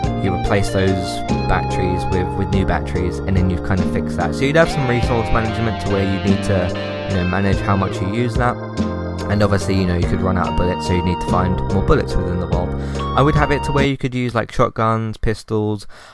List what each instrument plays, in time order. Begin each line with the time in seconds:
0.02 grand piano A#1, tonewheel organ D#3 F#3 A3 G#4, upright piano D4 F4 G#4 C5, kick, closed hi-hat
0.07 lead electric guitar F5
0.28 lead electric guitar G5
0.44 tonewheel organ G#3 D4 F4 A#4, upright piano D4 F4 G#4 A#4, lead electric guitar F5, closed hi-hat
0.68 lead electric guitar D5
0.86 upright piano D4 F4 G#4 D5, lead electric guitar F5, snare, closed hi-hat
1.28 grand piano C2, upright piano D4 F4 G#4 C5, lead electric guitar G#5, snare, closed hi-hat
1.70 upright piano D4 F4 G#4 C5, closed hi-hat
2.12 upright piano D4 F4 G#4 A#4, closed hi-hat
2.53 grand piano D2, upright piano D4 F4 G#4 C5, kick, closed hi-hat
2.94 upright piano D4 F4 G#4 A#4, closed hi-hat
3.36 upright piano D4 F4 G#4 C5, kick, closed hi-hat
3.77 grand piano D#2, upright piano D4 F4 G#4 C5, snare, closed hi-hat
4.18 upright piano D4 F4 G#4 C5, closed hi-hat
4.61 upright piano D4 F4 G#4 C5, closed hi-hat
4.66 lead electric guitar D5 G5
5.02 grand piano F2, tonewheel organ A3 D#4 F4 C5, upright piano D#4 G4 A4 C5, kick, closed hi-hat
5.06 lead electric guitar D#5 G5
5.43 upright piano D#4 G4 A4 D5, closed hi-hat
5.49 lead electric guitar C5 F5
5.86 upright piano D#4 G4 A4 C5, snare, closed hi-hat
5.90 lead electric guitar C5 F5
6.27 grand piano G2, upright piano D#4 G4 A4 F5, lead electric guitar A4 D5, snare, closed hi-hat
6.69 upright piano D#4 G4 A4 C5, closed hi-hat
6.75 lead electric guitar A4 D5
7.10 upright piano D#4 G4 A4 C5, closed hi-hat
7.15 lead electric guitar C5
7.52 grand piano A2, upright piano D#4 G4 A4 C5, kick, closed hi-hat
7.94 upright piano D#4 G4 A4 C5, closed hi-hat
8.35 upright piano D#4 G4 A4 C5, kick, closed hi-hat
8.77 grand piano F2, upright piano D#4 G4 A4 C5, snare, closed hi-hat
9.19 upright piano D#4 G4 A4 C5, closed hi-hat
9.61 upright piano D#4 G4 A4 D5, closed hi-hat
10.02 grand piano D#2, tonewheel organ A#3 D#4 G4 A#4, upright piano F4 G4 A#4 C#5, kick, closed hi-hat
10.43 upright piano F4 G4 A#4 C#5, lead electric guitar A#5, closed hi-hat
10.85 upright piano F4 G4 A#4 D#5, snare, closed hi-hat
11.27 grand piano C2, upright piano F4 G4 A#4 C5, closed hi-hat
11.31 snare
11.69 upright piano F4 G4 A#4 C#5, closed hi-hat
12.10 upright piano F4 G4 A#4 C5, closed hi-hat
12.51 grand piano C#2, upright piano F4 G4 A#4 C#5, kick, closed hi-hat
12.94 upright piano F4 G4 A#4 C#5, closed hi-hat
13.00 lead electric guitar C#6
13.35 upright piano F4 G4 A#4 C#5, kick, closed hi-hat
13.42 lead electric guitar A#5
13.77 grand piano C2, upright piano F4 G4 A#4 C#5, snare, closed hi-hat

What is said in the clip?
You replace those batteries with with new batteries and then you've kind of fixed that. So you'd have some resource management to where you need to, you know, manage how much you use that and obviously, you know, you could run out of bullets, so you need to find more bullets within the world. I would have it to where you could use like shotguns, pistols.